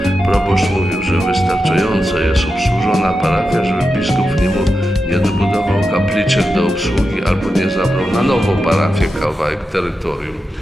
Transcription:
Already playing: tine electric piano F#3 A#3 C#4 F4 G#4
0.04 fingered electric bass F#2, clean electric guitar C#4, lead electric guitar G#5, closed hi-hat
0.19 clean electric guitar F4, lead electric guitar F5
0.34 kick, closed hi-hat
0.49 fingered electric bass F#2, tine electric piano F#3 A#3 C#4 F4 G#4, lead electric guitar F#5
0.63 clean electric guitar D#4, lead electric guitar G#5, snare, closed hi-hat
0.78 fingered electric bass F#2
0.91 clean electric guitar D#4, muted fingered electric bass stroke, closed hi-hat
1.06 fingered electric bass F#2, tine electric piano F3 F#3 A#3 C#4 A#4
1.19 clean electric guitar F4, lead electric guitar F#5, closed hi-hat
1.36 fingered electric bass F#2
1.49 muted fingered electric bass stroke, closed hi-hat
1.64 fingered electric bass D#3, tine electric piano F#3 A#3 C#4 F4 A#4, clean electric guitar D#4
1.78 lead electric guitar C#5, snare, closed hi-hat
1.93 fingered electric bass F#3
2.07 clean electric guitar F4, closed hi-hat
2.22 fingered electric bass C#2, tine electric piano F#3 A#3 C#4 F4 A#4
2.35 clean electric guitar C#4, lead electric guitar G#5, kick, closed hi-hat
2.50 clean electric guitar F4, lead electric guitar F5
2.65 fingered electric bass A#2, kick, closed hi-hat
2.78 tine electric piano F3 F#3 A#3 C#4 A#4, lead electric guitar F#5, muted fingered electric bass stroke
2.93 fingered electric bass F#3, clean electric guitar D#4, snare, closed hi-hat
3.09 muted fingered electric bass stroke
3.22 fingered electric bass D#3, clean electric guitar D#4, lead electric guitar F5, snare, closed hi-hat
3.36 tine electric piano F#3 A#3 C#4 F4 G#4, muted fingered electric bass stroke
3.51 fingered electric bass F#3, clean electric guitar F4, closed hi-hat
3.79 fingered electric bass C3, lead electric guitar D#5, closed hi-hat
3.95 tine electric piano F#3 A#3 C#4 F4 G#4, clean electric guitar D#4, lead electric guitar C#5
4.08 fingered electric bass C3, lead electric guitar F#5, snare, closed hi-hat
4.24 lead electric guitar C#5
4.37 fingered electric bass F#3, clean electric guitar F4, kick, open hi-hat
4.52 tine electric piano F#3 A#3 C#4 F4 G#4, lead electric guitar C5, muted fingered electric bass stroke
4.67 fingered electric bass G2, clean electric guitar C#4, kick, closed hi-hat
4.82 clean electric guitar F4, snare
4.96 kick, closed hi-hat
5.10 fingered electric bass G2, tine electric piano F3 A#3 C#4 D#4 G4, snare
5.23 clean electric guitar D#4, lead electric guitar A#5, snare, closed hi-hat
5.40 fingered electric bass G2, lead electric guitar F5
5.53 clean electric guitar D#4, muted fingered electric bass stroke, closed hi-hat
5.67 fingered electric bass G2, tine electric piano F3 A#3 C#4 D#4 A#4, lead electric guitar D#5
5.81 clean electric guitar F4, closed hi-hat
5.97 fingered electric bass G2
6.11 muted fingered electric bass stroke, closed hi-hat
6.26 fingered electric bass C3, tine electric piano F3 A#3 C#4 D#4 G4, clean electric guitar D#4
6.39 lead electric guitar F5, snare, closed hi-hat
6.55 fingered electric bass G3, lead electric guitar C5
6.68 clean electric guitar F4, closed hi-hat
6.82 fingered electric bass A#1, tine electric piano F3 A#3 C#4 D#4 G4, lead electric guitar A#4
6.97 clean electric guitar C#4, kick, closed hi-hat
7.13 clean electric guitar F4
7.26 fingered electric bass G2, kick, closed hi-hat
7.41 tine electric piano F3 A#3 C#4 D#4 F4, snare
7.55 fingered electric bass G3, clean electric guitar D#4, lead electric guitar C#5, snare, closed hi-hat
7.70 muted fingered electric bass stroke, snare
7.84 fingered electric bass C3, clean electric guitar D#4, closed hi-hat
7.99 tine electric piano F3 A#3 C#4 D#4 G4, lead electric guitar A#4, muted fingered electric bass stroke
8.13 fingered electric bass G3, clean electric guitar F4, lead electric guitar G4, closed hi-hat
8.42 fingered electric bass G2, closed hi-hat
8.57 tine electric piano F3 A#3 C#4 D#4 G4, clean electric guitar D#4
8.71 fingered electric bass G2, snare, closed hi-hat
9.00 fingered electric bass G3, clean electric guitar F4, kick, snare, open hi-hat
9.14 tine electric piano F3 A#3 C#4 D#4 A#4, muted fingered electric bass stroke

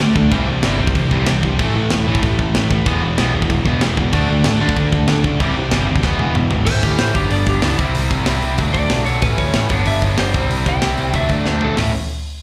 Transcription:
0.00 picked electric bass D2, distorted electric guitar D3 A3 D4
0.15 picked electric bass D2, distorted electric guitar D3 A3 D4, kick
0.31 picked electric bass C2, distorted electric guitar C3 E3 G3 C4, kick, crash
0.48 picked electric bass C2, distorted electric guitar C3 E3
0.63 picked electric bass G1, distorted electric guitar C3 E3 G3 C4, snare, crash
0.79 picked electric bass C2, distorted electric guitar C3 E3 G3 C4
0.87 kick
0.94 picked electric bass C2, distorted electric guitar C3 E3 G3 C4, kick, crash
1.11 picked electric bass C2, distorted electric guitar C3 E3 G3, kick
1.27 picked electric bass C2, distorted electric guitar C3 E3 G3 C4, snare, crash
1.42 picked electric bass C2, distorted electric guitar C3 E3 G3 C4, kick
1.59 picked electric bass A1, distorted electric guitar A2 E3 A3, kick, crash
1.76 picked electric bass A1, distorted electric guitar A2 E3
1.90 picked electric bass E1, distorted electric guitar A2 E3 A3, snare, crash
2.07 picked electric bass A1, distorted electric guitar A2 E3 A3
2.15 kick
2.22 picked electric bass A1, distorted electric guitar A2 E3 A3, kick, crash
2.39 picked electric bass A1, distorted electric guitar A2 E3, kick
2.55 picked electric bass A1, distorted electric guitar A2 E3 A3, snare, crash
2.70 picked electric bass A1, distorted electric guitar A2 E3 A3, kick
2.85 picked electric bass E1, distorted electric guitar E2 B2 E3 G#3 B3, kick, crash
3.02 picked electric bass E1, distorted electric guitar E3 G#3
3.17 picked electric bass B1, distorted electric guitar E2 B2 E3 G#3 B3, snare, crash
3.33 picked electric bass E1, distorted electric guitar E2 B2 E3 G#3
3.42 kick
3.49 picked electric bass E1, distorted electric guitar E2 B2 E3 G#3, kick, crash
3.65 picked electric bass E1, distorted electric guitar E3 G#3 B3, kick
3.81 picked electric bass E1, distorted electric guitar E2 B2 E3 G#3, snare, crash
3.97 distorted electric guitar E2 B2 E3 G#3, picked electric bass E2, kick
4.13 picked electric bass D2, distorted electric guitar D3 A3 D4, kick, crash
4.29 picked electric bass D2, distorted electric guitar D3 A3
4.44 picked electric bass A1, distorted electric guitar D3 A3 D4, snare, crash
4.61 picked electric bass D2, distorted electric guitar D3 A3 D4
4.69 kick
4.76 picked electric bass D2, distorted electric guitar D3 A3 D4, kick, crash
4.92 picked electric bass D2, distorted electric guitar D3 A3, kick
5.08 picked electric bass D2, distorted electric guitar D3 A3 D4, snare, crash
5.24 picked electric bass C#2, distorted electric guitar D3 A3 D4, kick
5.40 picked electric bass C2, distorted electric guitar C3 E3 G3 C4, kick, crash
5.56 picked electric bass C2, distorted electric guitar C3 E3
5.71 picked electric bass G1, distorted electric guitar C3 E3 G3 C4, snare, crash
5.88 picked electric bass D2, distorted electric guitar C3 E3 G3 C4
5.96 kick
6.03 picked electric bass E1, distorted electric guitar E2 B2 E3 G#3 B3, kick, snare
6.19 picked electric bass E1, distorted electric guitar E3 G#3 B3, high tom
6.35 picked electric bass E1, distorted electric guitar E2 B2 E3 G#3, mid tom
6.50 picked electric bass G#1, distorted electric guitar E2 B2 E3 G#3, floor tom
6.66 picked electric bass A1, distorted electric guitar A2 E3 A3 C#4 E4, lead electric guitar C5, kick, crash
6.83 picked electric bass D2, lead electric guitar G4, kick, open hi-hat
6.99 picked electric bass A1, lead electric guitar C5, snare, open hi-hat
7.13 picked electric bass G1, distorted electric guitar G2 D3 G3 B3 D4, lead electric guitar G4, kick, open hi-hat
7.30 picked electric bass G1, lead electric guitar D5, open hi-hat
7.46 picked electric bass G1, lead electric guitar G4, kick, open hi-hat
7.61 picked electric bass C#2, distorted electric guitar G2 D3 G3 B3 D4, lead electric guitar E4, snare, open hi-hat
7.77 picked electric bass C2, distorted electric guitar C3 G3 C4 E4, kick, open hi-hat
7.95 picked electric bass C2, open hi-hat
8.11 picked electric bass C2, kick, open hi-hat
8.26 picked electric bass C2, distorted electric guitar C3 G3 C4 E4, snare, open hi-hat
8.42 picked electric bass C2, open hi-hat
8.58 picked electric bass D2, distorted electric guitar D3 F#3 A3 D4, kick, open hi-hat
8.74 picked electric bass D2, lead electric guitar D5, kick, open hi-hat
8.90 picked electric bass B1, snare, open hi-hat
9.06 distorted electric guitar D3 F#3 A3 D4, lead electric guitar C#5, open hi-hat
9.22 picked electric bass A1, distorted electric guitar A2 E3 A3 C#4 E4, lead electric guitar B4, kick, open hi-hat
9.38 picked electric bass D2, lead electric guitar C#5, kick, open hi-hat
9.54 picked electric bass A1, snare, open hi-hat
9.69 picked electric bass G1, distorted electric guitar G2 D3 G3 B3 D4, kick, open hi-hat
9.86 picked electric bass G1, lead electric guitar E5, open hi-hat
10.02 picked electric bass G1, lead electric guitar C#5, kick, open hi-hat
10.18 picked electric bass G1, distorted electric guitar G2 D3 G3 B3 D4, lead electric guitar C5, snare, open hi-hat
10.33 picked electric bass C2, distorted electric guitar C3 G3 C4 E4, kick, open hi-hat
10.49 picked electric bass C2, open hi-hat
10.66 picked electric bass C2, lead electric guitar G5, kick, open hi-hat
10.82 picked electric bass C2, distorted electric guitar C3 G3 C4 E4, snare, open hi-hat
10.97 picked electric bass C2, open hi-hat
11.13 picked electric bass D2, distorted electric guitar D3 F#3 A3 D4, lead electric guitar E5, kick, open hi-hat
11.29 picked electric bass D2, lead electric guitar D5, kick, open hi-hat
11.46 picked electric bass D2, lead electric guitar C5, snare
11.60 distorted electric guitar D3 F#3 A3 D4, floor tom
11.65 lead electric guitar A4
11.76 picked electric bass A1, distorted electric guitar A2 E3 A3 C#4 E4, snare, floor tom, open hi-hat

